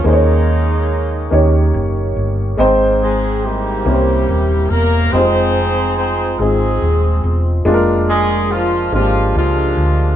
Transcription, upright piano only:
<<
  \new Staff \with { instrumentName = "Upright piano" } { \time 6/8 \key ees \mixolydian \tempo 4. = 47 <bes des' ees' aes' c'' des''>4 r8 <bes des' ees' g' des''>4 r8 | <aes c' ees' c'' g''>4 r8 <bes des' e' g' bes' c''>4 r8 | <g aes c' ees' f' c''>4 r8 <aes c' ees' f' aes'>4 r8 | <aes bes d' f' aes' bes'>4 r8 <aes bes d' f' g'>4 r8 | }
  \new Staff \with { instrumentName = "Upright piano" } { \clef bass \time 6/8 \key ees \mixolydian ees4. ees4. | aes,4. c4. | r2. | r2. | }
>>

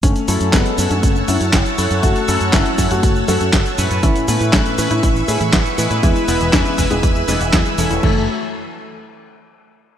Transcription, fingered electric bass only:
\new Staff \with { instrumentName = "Fingered electric bass" } { \clef bass \time 4/4 \key fis \minor \tempo 4 = 120 fis,,16 r16 fis,16 fis,16 fis,,16 r16 fis,16 fis,16 fis,,16 r16 fis,16 fis,16 fis,,16 r16 fis,16 fis,16 | fis,,16 r16 fis,16 fis,16 fis,,16 r16 fis,16 fis,16 fis,,16 r16 fis,16 fis,16 fis,,16 r16 fis,16 fis,16 | a,,16 r16 a,16 a,16 a,,16 r16 a,16 a,16 a,,16 r16 a,16 a,16 a,,16 r16 a,16 a,16 | e,16 r16 e,,16 e,,16 e,16 r16 e,,16 e,,16 e,16 r16 e,,16 e,,16 e,16 r16 e,,16 e,,16 |
fis,,8 r2. r8 | }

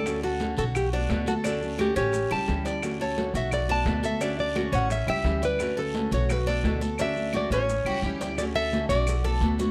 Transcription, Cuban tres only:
\new Staff \with { instrumentName = "Cuban tres" } { \time 4/4 \key d \major \tempo 4 = 173 d''8 a'4 fis'4 d'4 a'8 | d'4 fis'8 cis'4 g'4 d''8~ | d''8 a'4 fis'4 d'4 a'8 | d'4 fis'8 cis'4 g'4 d''8~ |
d''8 a'4 fis'4 d'4 a'8 | d'4 fis'8 cis'4 g'4 d''8 | r8 a'4 fis'4 a'4 fis'8 | }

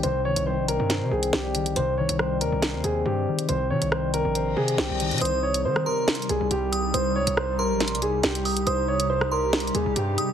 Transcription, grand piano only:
\new Staff \with { instrumentName = "Grand piano" } { \time 4/4 \key c \phrygian \tempo 4 = 139 c''8 des''8 c''8 bes'4 aes'8 g'4 | c''8 des''8 c''8 bes'4 aes'8 g'4 | c''8 des''8 c''8 bes'4 aes'8 g'4 | c''8 des''8 c''8 bes'4 aes'8 g'4 |
c''8 des''8 c''8 bes'4 aes'8 g'4 | c''8 des''8 c''8 bes'4 aes'8 g'4 | }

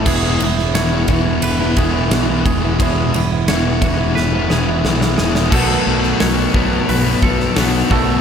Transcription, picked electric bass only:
\new Staff \with { instrumentName = "Picked electric bass" } { \clef bass \time 4/4 \key b \mixolydian \tempo 4 = 88 e,,8 e,,8 e,,8 e,,8 e,,8 e,,8 b,,8 e,,8 | e,,8 e,,8 e,,8 e,,8 e,,8 e,,8 b,,8 e,,8 | b,,8 b,,8 b,,8 b,,8 b,,8 b,,8 b,,8 b,,8 | }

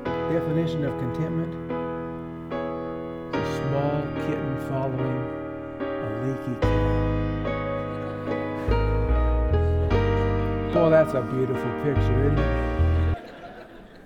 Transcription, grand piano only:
<<
  \new Staff \with { instrumentName = "Grand piano" } { \time 4/4 \key gis \minor \tempo 4 = 73 <b e' gis' b'>4 <b e' gis' b'>4 <b e' gis' b'>4 <b e' gis' cis''>4 | <cis' dis' g' ais'>4 <cis' dis' g' ais'>4 <cis' dis' g' ais'>4 <cis' dis' g' cis''>4 | <b dis' gis' b'>4 <b dis' gis' cis''>4 <b dis' gis' cis''>8 <b dis' gis' dis''>8 <b dis' gis' ais' dis''>4 | <ais dis' g' ais'>4 <ais dis' g' ais'>4 <ais dis' g' ais'>8 <ais dis' g' ais'>8 <ais dis' g' cis''>4 | }
  \new Staff \with { instrumentName = "Grand piano" } { \clef bass \time 4/4 \key gis \minor <e, b,>1 | <dis, ais,>1 | <gis, dis>4. r2 r8 | <g, g>4. r2 r8 | }
>>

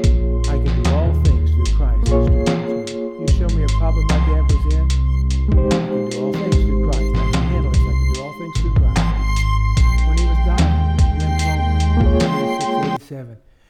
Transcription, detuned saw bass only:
\new Staff \with { instrumentName = "Detuned saw bass" } { \clef bass \time 4/4 \key bes \dorian \tempo 4 = 74 bes,,4 ees,4 aes,,8 bes,,8 r4 | aes,,4 c,2 r4 | aes,,4 c,4 r8 aes,,4. | bes,,4 ees,2 r4 | }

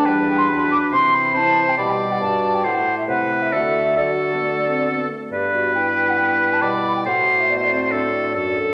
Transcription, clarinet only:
\new Staff \with { instrumentName = "Clarinet" } { \time 4/4 \key g \major \tempo 4 = 138 d'4 d'4 c'4 e'4 | g'4 fis'4 e'2 | fis'4 fis'2~ fis'8 r8 | g'8 fis'8 e'2. |
fis'2. fis'8 a'8 | }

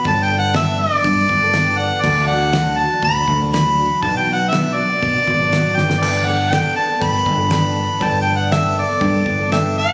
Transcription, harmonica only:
\new Staff \with { instrumentName = "Harmonica" } { \time 4/4 \key g \lydian \tempo 4 = 120 \tuplet 3/2 { a''8 g''8 fis''8 } e''8 d''2 fis''8 | d''8 fis''4 a''8 b''4 b''4 | \tuplet 3/2 { a''8 g''8 fis''8 } e''8 d''2 g''8 | d''8 fis''8 g''8 a''8 b''4 b''4 |
\tuplet 3/2 { a''8 g''8 fis''8 } e''8 d''4. e''8 fis''8 | }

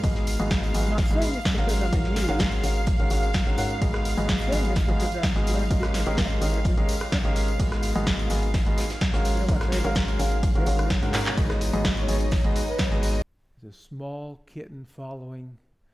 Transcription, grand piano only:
\new Staff \with { instrumentName = "Grand piano" } { \time 4/4 \key gis \dorian \tempo 4 = 127 <gis, b fis' gis' dis''>8. <gis, b fis' gis' dis''>8. <gis, b fis' gis' dis''>16 r8 <gis, b fis' gis' dis''>16 r8. <gis cis' fis' ais' eis''>8 r16 | <gis cis' fis' ais' eis''>8. <gis cis' fis' ais' eis''>8. <gis cis' fis' ais' eis''>16 r8 <gis cis' fis' ais' eis''>16 <gis cis' fis' ais' eis''>16 r8 <gis cis' fis' ais' fis''>16 <cis' fis' ais' fis''>16 r16 | <gis, b fis' gis' dis''>8. <gis, b fis' gis' dis''>8. <gis, b fis' gis' dis''>16 r8 <gis, b fis' gis' dis''>16 r8. <gis, b fis' gis' dis''>8 r16 | <gis cis' g' ais' dis''>8. <gis cis' g' ais' dis''>8. <gis cis' g' ais' dis''>16 r8 <gis cis' g' ais' dis''>16 r8. <gis cis' g' ais' dis''>8 r16 |
<gis, b fis' gis' dis''>8. <gis, b fis' gis' dis''>8. <gis, b fis' gis' dis''>16 r8 <gis, b fis' gis' dis''>16 r8. <gis cis' fis' ais' eis''>8 r16 | <gis cis' fis' ais' eis''>8. <gis cis' fis' ais' eis''>8. <gis cis' fis' ais' eis''>16 r8 <gis cis' fis' ais' eis''>16 <gis cis' fis' ais' eis''>16 r8 <gis cis' fis' ais' fis''>16 <cis' fis' ais' fis''>16 r16 | <gis, b fis' gis' dis''>8. <gis, b fis' gis' dis''>8. <gis, b fis' gis' dis''>16 r8 <gis, b fis' gis' dis''>16 r8. <gis, b fis' gis' dis''>8 r16 | }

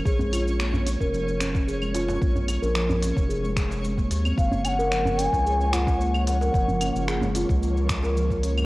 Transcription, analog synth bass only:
\new Staff \with { instrumentName = "Analog synth bass" } { \clef bass \time 4/4 \key bes \minor \tempo 4 = 111 bes,,4.~ bes,,16 f,,2~ f,,16 | bes,,8. bes,,4 f,,4.~ f,,16 ees,8 | ges,,4.~ ges,,16 des,2~ des,16 | ges,,8. ges,,4 des,2~ des,16 | }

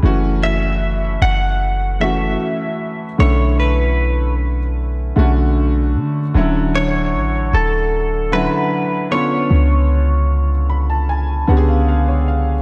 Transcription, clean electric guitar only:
\new Staff \with { instrumentName = "Clean electric guitar" } { \time 4/4 \key fis \minor \tempo 4 = 76 r8 e''4 fis''4 e''4. | cis''8 b'4 r2 r8 | r8 cis''4 a'4 b'4 cis''8~ | cis''2. r4 | }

